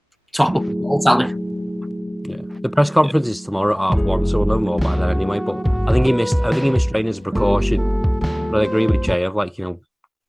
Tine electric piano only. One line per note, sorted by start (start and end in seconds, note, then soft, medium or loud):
0.48 3.87 F#3 medium
0.48 3.89 A3 medium
0.53 3.90 E4 medium
0.53 3.91 G#4 medium
3.90 7.30 F#3 medium
3.90 7.31 A3 medium
3.94 7.32 E4 medium
3.94 7.33 G#4 medium
7.33 9.14 G3 medium
7.33 9.14 A#3 medium
7.37 9.14 F4 medium
7.37 9.14 G4 medium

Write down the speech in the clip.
top up the goal tally. Yeah, the press conference yeah. is tomorrow at half one, so we'll know more by then anyway. But I think he missed. I think he missed training as a precaution. But I agree with Jay of like you know,